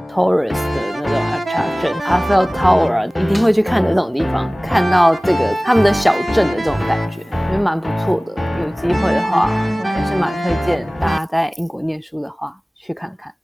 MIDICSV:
0, 0, Header, 1, 5, 480
1, 0, Start_track
1, 0, Key_signature, -1, "minor"
1, 0, Tempo, 525394
1, 473, Time_signature, 4, 2, 24, 8
1, 10216, End_track
2, 0, Start_track
2, 0, Title_t, "Bandoneon"
2, 0, Program_c, 0, 23
2, 490, Note_on_c, 0, 65, 81
2, 508, Note_on_c, 0, 77, 102
2, 821, Note_off_c, 0, 65, 0
2, 854, Note_on_c, 0, 62, 64
2, 861, Note_on_c, 0, 74, 84
2, 865, Note_off_c, 0, 77, 0
2, 905, Note_off_c, 0, 62, 0
2, 910, Note_off_c, 0, 74, 0
2, 967, Note_on_c, 0, 65, 80
2, 976, Note_on_c, 0, 77, 104
2, 1300, Note_off_c, 0, 65, 0
2, 1304, Note_off_c, 0, 77, 0
2, 1330, Note_on_c, 0, 64, 74
2, 1339, Note_on_c, 0, 76, 103
2, 1660, Note_off_c, 0, 64, 0
2, 1692, Note_on_c, 0, 74, 96
2, 1700, Note_off_c, 0, 76, 0
2, 1700, Note_on_c, 0, 62, 77
2, 1745, Note_off_c, 0, 74, 0
2, 1750, Note_off_c, 0, 62, 0
2, 1755, Note_on_c, 0, 72, 88
2, 1812, Note_off_c, 0, 72, 0
2, 1819, Note_on_c, 0, 74, 98
2, 1826, Note_on_c, 0, 62, 74
2, 2141, Note_off_c, 0, 74, 0
2, 2145, Note_off_c, 0, 62, 0
2, 2183, Note_on_c, 0, 72, 77
2, 2191, Note_on_c, 0, 60, 62
2, 2230, Note_off_c, 0, 72, 0
2, 2235, Note_off_c, 0, 60, 0
2, 2248, Note_on_c, 0, 74, 59
2, 2298, Note_off_c, 0, 74, 0
2, 2307, Note_on_c, 0, 72, 80
2, 2313, Note_on_c, 0, 60, 65
2, 2624, Note_off_c, 0, 72, 0
2, 2628, Note_off_c, 0, 60, 0
2, 4332, Note_on_c, 0, 79, 105
2, 4336, Note_on_c, 0, 67, 80
2, 4653, Note_off_c, 0, 79, 0
2, 4655, Note_off_c, 0, 67, 0
2, 4674, Note_on_c, 0, 77, 93
2, 4680, Note_on_c, 0, 65, 68
2, 4726, Note_off_c, 0, 77, 0
2, 4730, Note_off_c, 0, 65, 0
2, 4795, Note_on_c, 0, 81, 110
2, 4803, Note_on_c, 0, 69, 92
2, 5127, Note_off_c, 0, 69, 0
2, 5158, Note_off_c, 0, 81, 0
2, 5162, Note_on_c, 0, 79, 99
2, 5166, Note_on_c, 0, 67, 77
2, 5485, Note_off_c, 0, 79, 0
2, 5488, Note_off_c, 0, 67, 0
2, 5529, Note_on_c, 0, 77, 114
2, 5534, Note_on_c, 0, 65, 83
2, 5959, Note_off_c, 0, 77, 0
2, 5961, Note_off_c, 0, 65, 0
2, 6003, Note_on_c, 0, 64, 66
2, 6006, Note_on_c, 0, 76, 89
2, 6435, Note_off_c, 0, 64, 0
2, 6437, Note_off_c, 0, 76, 0
2, 8154, Note_on_c, 0, 81, 114
2, 8161, Note_on_c, 0, 69, 91
2, 8490, Note_off_c, 0, 69, 0
2, 8513, Note_on_c, 0, 77, 82
2, 8522, Note_off_c, 0, 81, 0
2, 8522, Note_on_c, 0, 65, 64
2, 8621, Note_off_c, 0, 77, 0
2, 8626, Note_off_c, 0, 65, 0
2, 8643, Note_on_c, 0, 81, 93
2, 8649, Note_on_c, 0, 69, 83
2, 8970, Note_off_c, 0, 81, 0
2, 8973, Note_off_c, 0, 69, 0
2, 8989, Note_on_c, 0, 79, 90
2, 9000, Note_on_c, 0, 67, 71
2, 9329, Note_off_c, 0, 67, 0
2, 9359, Note_off_c, 0, 79, 0
2, 9368, Note_on_c, 0, 77, 92
2, 9369, Note_on_c, 0, 65, 71
2, 9804, Note_off_c, 0, 77, 0
2, 9805, Note_off_c, 0, 65, 0
2, 10105, Note_on_c, 0, 67, 84
2, 10111, Note_on_c, 0, 79, 113
2, 10216, Note_off_c, 0, 67, 0
2, 10216, Note_off_c, 0, 79, 0
2, 10216, End_track
3, 0, Start_track
3, 0, Title_t, "Cello"
3, 0, Program_c, 1, 42
3, 8144, Note_on_c, 1, 57, 95
3, 8480, Note_off_c, 1, 57, 0
3, 8500, Note_on_c, 1, 53, 75
3, 8614, Note_off_c, 1, 53, 0
3, 8619, Note_on_c, 1, 57, 93
3, 8957, Note_off_c, 1, 57, 0
3, 8985, Note_on_c, 1, 55, 78
3, 9321, Note_off_c, 1, 55, 0
3, 9357, Note_on_c, 1, 53, 77
3, 9798, Note_off_c, 1, 53, 0
3, 10079, Note_on_c, 1, 55, 100
3, 10216, Note_off_c, 1, 55, 0
3, 10216, End_track
4, 0, Start_track
4, 0, Title_t, "Grand piano"
4, 0, Program_c, 2, 0
4, 0, Note_on_c, 2, 38, 41
4, 0, Note_on_c, 2, 50, 41
4, 181, Note_off_c, 2, 38, 0
4, 183, Note_off_c, 2, 50, 0
4, 452, Note_on_c, 2, 57, 66
4, 454, Note_on_c, 2, 53, 79
4, 457, Note_on_c, 2, 69, 88
4, 459, Note_on_c, 2, 38, 96
4, 459, Note_on_c, 2, 50, 93
4, 460, Note_on_c, 2, 62, 73
4, 667, Note_off_c, 2, 57, 0
4, 668, Note_off_c, 2, 53, 0
4, 669, Note_off_c, 2, 69, 0
4, 670, Note_off_c, 2, 38, 0
4, 670, Note_off_c, 2, 50, 0
4, 671, Note_off_c, 2, 62, 0
4, 948, Note_on_c, 2, 53, 87
4, 951, Note_on_c, 2, 57, 73
4, 953, Note_on_c, 2, 45, 94
4, 955, Note_on_c, 2, 33, 101
4, 956, Note_on_c, 2, 62, 78
4, 957, Note_on_c, 2, 69, 91
4, 1156, Note_off_c, 2, 53, 0
4, 1158, Note_off_c, 2, 57, 0
4, 1159, Note_off_c, 2, 45, 0
4, 1160, Note_off_c, 2, 33, 0
4, 1160, Note_off_c, 2, 62, 0
4, 1161, Note_off_c, 2, 69, 0
4, 1433, Note_on_c, 2, 53, 72
4, 1433, Note_on_c, 2, 59, 67
4, 1435, Note_on_c, 2, 62, 74
4, 1436, Note_on_c, 2, 50, 84
4, 1436, Note_on_c, 2, 67, 90
4, 1437, Note_on_c, 2, 38, 101
4, 1638, Note_off_c, 2, 53, 0
4, 1638, Note_off_c, 2, 59, 0
4, 1639, Note_off_c, 2, 50, 0
4, 1639, Note_off_c, 2, 62, 0
4, 1640, Note_off_c, 2, 38, 0
4, 1640, Note_off_c, 2, 67, 0
4, 1915, Note_on_c, 2, 53, 84
4, 1916, Note_on_c, 2, 67, 84
4, 1918, Note_on_c, 2, 50, 100
4, 1918, Note_on_c, 2, 59, 82
4, 1919, Note_on_c, 2, 38, 94
4, 1920, Note_on_c, 2, 62, 76
4, 2119, Note_off_c, 2, 53, 0
4, 2119, Note_off_c, 2, 67, 0
4, 2120, Note_off_c, 2, 50, 0
4, 2120, Note_off_c, 2, 59, 0
4, 2121, Note_off_c, 2, 38, 0
4, 2121, Note_off_c, 2, 62, 0
4, 2224, Note_on_c, 2, 37, 57
4, 2281, Note_off_c, 2, 37, 0
4, 2282, Note_on_c, 2, 38, 71
4, 2336, Note_on_c, 2, 39, 79
4, 2340, Note_off_c, 2, 38, 0
4, 2396, Note_on_c, 2, 52, 89
4, 2397, Note_off_c, 2, 39, 0
4, 2398, Note_on_c, 2, 55, 70
4, 2399, Note_on_c, 2, 40, 99
4, 2401, Note_on_c, 2, 60, 80
4, 2402, Note_on_c, 2, 67, 86
4, 2599, Note_off_c, 2, 55, 0
4, 2600, Note_off_c, 2, 40, 0
4, 2600, Note_off_c, 2, 52, 0
4, 2600, Note_off_c, 2, 60, 0
4, 2601, Note_off_c, 2, 67, 0
4, 2879, Note_on_c, 2, 52, 106
4, 2882, Note_on_c, 2, 40, 110
4, 2882, Note_on_c, 2, 55, 77
4, 2882, Note_on_c, 2, 60, 84
4, 2888, Note_on_c, 2, 67, 95
4, 3080, Note_off_c, 2, 40, 0
4, 3080, Note_off_c, 2, 52, 0
4, 3080, Note_off_c, 2, 55, 0
4, 3080, Note_off_c, 2, 60, 0
4, 3083, Note_off_c, 2, 67, 0
4, 3349, Note_on_c, 2, 57, 73
4, 3351, Note_on_c, 2, 41, 86
4, 3351, Note_on_c, 2, 53, 89
4, 3356, Note_on_c, 2, 69, 86
4, 3357, Note_on_c, 2, 60, 73
4, 3551, Note_off_c, 2, 57, 0
4, 3552, Note_off_c, 2, 41, 0
4, 3554, Note_off_c, 2, 53, 0
4, 3555, Note_off_c, 2, 60, 0
4, 3555, Note_off_c, 2, 69, 0
4, 3832, Note_on_c, 2, 48, 94
4, 3832, Note_on_c, 2, 53, 80
4, 3833, Note_on_c, 2, 57, 74
4, 3834, Note_on_c, 2, 36, 97
4, 3835, Note_on_c, 2, 60, 74
4, 3838, Note_on_c, 2, 69, 88
4, 4031, Note_off_c, 2, 53, 0
4, 4032, Note_off_c, 2, 36, 0
4, 4032, Note_off_c, 2, 48, 0
4, 4032, Note_off_c, 2, 57, 0
4, 4033, Note_off_c, 2, 60, 0
4, 4034, Note_off_c, 2, 69, 0
4, 4137, Note_on_c, 2, 38, 59
4, 4192, Note_off_c, 2, 38, 0
4, 4192, Note_on_c, 2, 39, 76
4, 4250, Note_off_c, 2, 39, 0
4, 4250, Note_on_c, 2, 40, 82
4, 4299, Note_on_c, 2, 41, 96
4, 4300, Note_on_c, 2, 50, 78
4, 4300, Note_on_c, 2, 53, 103
4, 4301, Note_on_c, 2, 58, 74
4, 4302, Note_on_c, 2, 60, 69
4, 4304, Note_on_c, 2, 65, 91
4, 4309, Note_off_c, 2, 40, 0
4, 4503, Note_off_c, 2, 41, 0
4, 4504, Note_off_c, 2, 50, 0
4, 4504, Note_off_c, 2, 53, 0
4, 4505, Note_off_c, 2, 58, 0
4, 4505, Note_off_c, 2, 60, 0
4, 4506, Note_off_c, 2, 65, 0
4, 4784, Note_on_c, 2, 58, 84
4, 4786, Note_on_c, 2, 41, 101
4, 4786, Note_on_c, 2, 50, 89
4, 4786, Note_on_c, 2, 53, 106
4, 4790, Note_on_c, 2, 60, 80
4, 4790, Note_on_c, 2, 65, 92
4, 4984, Note_off_c, 2, 58, 0
4, 4985, Note_off_c, 2, 41, 0
4, 4985, Note_off_c, 2, 50, 0
4, 4985, Note_off_c, 2, 53, 0
4, 4987, Note_off_c, 2, 60, 0
4, 4987, Note_off_c, 2, 65, 0
4, 5263, Note_on_c, 2, 55, 87
4, 5263, Note_on_c, 2, 58, 77
4, 5264, Note_on_c, 2, 43, 87
4, 5265, Note_on_c, 2, 62, 75
4, 5267, Note_on_c, 2, 31, 93
4, 5271, Note_on_c, 2, 69, 94
4, 5463, Note_off_c, 2, 43, 0
4, 5463, Note_off_c, 2, 55, 0
4, 5463, Note_off_c, 2, 58, 0
4, 5463, Note_off_c, 2, 62, 0
4, 5465, Note_off_c, 2, 31, 0
4, 5467, Note_off_c, 2, 69, 0
4, 5736, Note_on_c, 2, 50, 97
4, 5738, Note_on_c, 2, 38, 99
4, 5738, Note_on_c, 2, 55, 79
4, 5739, Note_on_c, 2, 58, 74
4, 5739, Note_on_c, 2, 62, 74
4, 5742, Note_on_c, 2, 69, 89
4, 5937, Note_off_c, 2, 50, 0
4, 5938, Note_off_c, 2, 38, 0
4, 5938, Note_off_c, 2, 55, 0
4, 5939, Note_off_c, 2, 58, 0
4, 5939, Note_off_c, 2, 62, 0
4, 5940, Note_off_c, 2, 69, 0
4, 6040, Note_on_c, 2, 30, 59
4, 6093, Note_on_c, 2, 31, 64
4, 6098, Note_off_c, 2, 30, 0
4, 6146, Note_on_c, 2, 32, 79
4, 6154, Note_off_c, 2, 31, 0
4, 6211, Note_off_c, 2, 32, 0
4, 6213, Note_on_c, 2, 33, 98
4, 6213, Note_on_c, 2, 52, 81
4, 6213, Note_on_c, 2, 57, 74
4, 6215, Note_on_c, 2, 61, 74
4, 6217, Note_on_c, 2, 45, 102
4, 6219, Note_on_c, 2, 69, 87
4, 6415, Note_off_c, 2, 33, 0
4, 6415, Note_off_c, 2, 52, 0
4, 6415, Note_off_c, 2, 57, 0
4, 6416, Note_off_c, 2, 61, 0
4, 6417, Note_off_c, 2, 45, 0
4, 6418, Note_off_c, 2, 69, 0
4, 6682, Note_on_c, 2, 57, 74
4, 6685, Note_on_c, 2, 52, 86
4, 6686, Note_on_c, 2, 61, 81
4, 6687, Note_on_c, 2, 28, 98
4, 6689, Note_on_c, 2, 40, 100
4, 6693, Note_on_c, 2, 69, 92
4, 6890, Note_off_c, 2, 57, 0
4, 6891, Note_off_c, 2, 52, 0
4, 6892, Note_off_c, 2, 28, 0
4, 6892, Note_off_c, 2, 61, 0
4, 6893, Note_off_c, 2, 40, 0
4, 6895, Note_off_c, 2, 69, 0
4, 7169, Note_on_c, 2, 33, 94
4, 7169, Note_on_c, 2, 45, 86
4, 7170, Note_on_c, 2, 52, 78
4, 7171, Note_on_c, 2, 57, 69
4, 7171, Note_on_c, 2, 61, 69
4, 7172, Note_on_c, 2, 69, 82
4, 7375, Note_off_c, 2, 33, 0
4, 7375, Note_off_c, 2, 45, 0
4, 7375, Note_off_c, 2, 52, 0
4, 7375, Note_off_c, 2, 57, 0
4, 7375, Note_off_c, 2, 61, 0
4, 7376, Note_off_c, 2, 69, 0
4, 7643, Note_on_c, 2, 52, 80
4, 7646, Note_on_c, 2, 28, 93
4, 7648, Note_on_c, 2, 40, 101
4, 7648, Note_on_c, 2, 57, 69
4, 7648, Note_on_c, 2, 61, 78
4, 7653, Note_on_c, 2, 69, 91
4, 7854, Note_off_c, 2, 52, 0
4, 7855, Note_off_c, 2, 28, 0
4, 7856, Note_off_c, 2, 40, 0
4, 7856, Note_off_c, 2, 57, 0
4, 7856, Note_off_c, 2, 61, 0
4, 7859, Note_off_c, 2, 69, 0
4, 7955, Note_on_c, 2, 35, 57
4, 8018, Note_off_c, 2, 35, 0
4, 8018, Note_on_c, 2, 36, 70
4, 8075, Note_on_c, 2, 37, 81
4, 8080, Note_off_c, 2, 36, 0
4, 8125, Note_on_c, 2, 57, 74
4, 8127, Note_on_c, 2, 50, 94
4, 8127, Note_on_c, 2, 53, 85
4, 8129, Note_on_c, 2, 38, 100
4, 8129, Note_on_c, 2, 62, 69
4, 8130, Note_on_c, 2, 69, 85
4, 8139, Note_off_c, 2, 37, 0
4, 8337, Note_off_c, 2, 57, 0
4, 8338, Note_off_c, 2, 50, 0
4, 8338, Note_off_c, 2, 53, 0
4, 8339, Note_off_c, 2, 38, 0
4, 8339, Note_off_c, 2, 62, 0
4, 8340, Note_off_c, 2, 69, 0
4, 8617, Note_on_c, 2, 53, 78
4, 8620, Note_on_c, 2, 57, 77
4, 8622, Note_on_c, 2, 33, 94
4, 8624, Note_on_c, 2, 45, 96
4, 8624, Note_on_c, 2, 62, 74
4, 8625, Note_on_c, 2, 69, 91
4, 8823, Note_off_c, 2, 53, 0
4, 8824, Note_off_c, 2, 57, 0
4, 8825, Note_off_c, 2, 33, 0
4, 8826, Note_off_c, 2, 45, 0
4, 8826, Note_off_c, 2, 62, 0
4, 8826, Note_off_c, 2, 69, 0
4, 9096, Note_on_c, 2, 58, 67
4, 9097, Note_on_c, 2, 53, 73
4, 9098, Note_on_c, 2, 38, 90
4, 9098, Note_on_c, 2, 62, 74
4, 9099, Note_on_c, 2, 50, 87
4, 9101, Note_on_c, 2, 67, 81
4, 9303, Note_off_c, 2, 58, 0
4, 9304, Note_off_c, 2, 38, 0
4, 9304, Note_off_c, 2, 50, 0
4, 9304, Note_off_c, 2, 53, 0
4, 9304, Note_off_c, 2, 62, 0
4, 9306, Note_off_c, 2, 67, 0
4, 9579, Note_on_c, 2, 53, 89
4, 9581, Note_on_c, 2, 50, 104
4, 9581, Note_on_c, 2, 58, 76
4, 9583, Note_on_c, 2, 62, 78
4, 9585, Note_on_c, 2, 38, 87
4, 9585, Note_on_c, 2, 67, 92
4, 9784, Note_off_c, 2, 53, 0
4, 9785, Note_off_c, 2, 50, 0
4, 9785, Note_off_c, 2, 58, 0
4, 9786, Note_off_c, 2, 62, 0
4, 9787, Note_off_c, 2, 38, 0
4, 9787, Note_off_c, 2, 67, 0
4, 9889, Note_on_c, 2, 37, 51
4, 9940, Note_on_c, 2, 38, 70
4, 9947, Note_off_c, 2, 37, 0
4, 10000, Note_on_c, 2, 39, 78
4, 10003, Note_off_c, 2, 38, 0
4, 10058, Note_on_c, 2, 52, 97
4, 10060, Note_on_c, 2, 55, 73
4, 10062, Note_on_c, 2, 40, 95
4, 10063, Note_off_c, 2, 39, 0
4, 10064, Note_on_c, 2, 60, 77
4, 10066, Note_on_c, 2, 67, 85
4, 10216, Note_off_c, 2, 40, 0
4, 10216, Note_off_c, 2, 52, 0
4, 10216, Note_off_c, 2, 55, 0
4, 10216, Note_off_c, 2, 60, 0
4, 10216, Note_off_c, 2, 67, 0
4, 10216, End_track
5, 0, Start_track
5, 0, Title_t, "Upright bass"
5, 0, Program_c, 3, 32
5, 465, Note_on_c, 3, 38, 108
5, 673, Note_off_c, 3, 38, 0
5, 957, Note_on_c, 3, 33, 95
5, 1161, Note_off_c, 3, 33, 0
5, 1436, Note_on_c, 3, 38, 100
5, 1640, Note_off_c, 3, 38, 0
5, 1919, Note_on_c, 3, 38, 112
5, 2121, Note_off_c, 3, 38, 0
5, 2221, Note_on_c, 3, 37, 52
5, 2274, Note_off_c, 3, 37, 0
5, 2279, Note_on_c, 3, 38, 72
5, 2334, Note_off_c, 3, 38, 0
5, 2339, Note_on_c, 3, 39, 85
5, 2395, Note_off_c, 3, 39, 0
5, 2401, Note_on_c, 3, 40, 115
5, 2600, Note_off_c, 3, 40, 0
5, 2883, Note_on_c, 3, 40, 110
5, 3081, Note_off_c, 3, 40, 0
5, 3358, Note_on_c, 3, 41, 106
5, 3555, Note_off_c, 3, 41, 0
5, 3837, Note_on_c, 3, 36, 110
5, 4034, Note_off_c, 3, 36, 0
5, 4126, Note_on_c, 3, 38, 54
5, 4180, Note_off_c, 3, 38, 0
5, 4186, Note_on_c, 3, 39, 74
5, 4242, Note_off_c, 3, 39, 0
5, 4248, Note_on_c, 3, 40, 87
5, 4299, Note_off_c, 3, 40, 0
5, 4305, Note_on_c, 3, 41, 117
5, 4506, Note_off_c, 3, 41, 0
5, 4784, Note_on_c, 3, 41, 105
5, 4984, Note_off_c, 3, 41, 0
5, 5257, Note_on_c, 3, 31, 112
5, 5460, Note_off_c, 3, 31, 0
5, 5731, Note_on_c, 3, 38, 97
5, 5935, Note_off_c, 3, 38, 0
5, 6030, Note_on_c, 3, 30, 54
5, 6083, Note_off_c, 3, 30, 0
5, 6089, Note_on_c, 3, 31, 71
5, 6141, Note_off_c, 3, 31, 0
5, 6147, Note_on_c, 3, 32, 88
5, 6199, Note_off_c, 3, 32, 0
5, 6204, Note_on_c, 3, 33, 99
5, 6411, Note_off_c, 3, 33, 0
5, 6694, Note_on_c, 3, 28, 97
5, 6896, Note_off_c, 3, 28, 0
5, 7174, Note_on_c, 3, 33, 105
5, 7377, Note_off_c, 3, 33, 0
5, 7650, Note_on_c, 3, 28, 105
5, 7857, Note_off_c, 3, 28, 0
5, 7954, Note_on_c, 3, 35, 51
5, 8007, Note_off_c, 3, 35, 0
5, 8012, Note_on_c, 3, 36, 67
5, 8077, Note_off_c, 3, 36, 0
5, 8083, Note_on_c, 3, 37, 81
5, 8139, Note_off_c, 3, 37, 0
5, 8144, Note_on_c, 3, 38, 103
5, 8347, Note_off_c, 3, 38, 0
5, 8619, Note_on_c, 3, 33, 91
5, 8824, Note_off_c, 3, 33, 0
5, 9097, Note_on_c, 3, 38, 101
5, 9304, Note_off_c, 3, 38, 0
5, 9582, Note_on_c, 3, 38, 99
5, 9786, Note_off_c, 3, 38, 0
5, 9877, Note_on_c, 3, 37, 54
5, 9942, Note_off_c, 3, 37, 0
5, 9948, Note_on_c, 3, 38, 68
5, 10005, Note_off_c, 3, 38, 0
5, 10010, Note_on_c, 3, 39, 81
5, 10054, Note_off_c, 3, 39, 0
5, 10060, Note_on_c, 3, 40, 106
5, 10216, Note_off_c, 3, 40, 0
5, 10216, End_track
0, 0, End_of_file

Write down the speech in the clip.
Tourist 的那种 attraction，Eiffel Tower 一定会去看的这种地方，看到这个他们的小镇的这种感觉，觉得蛮不错的。有机会的话，我也是蛮推荐大家在英国念书的话去看看。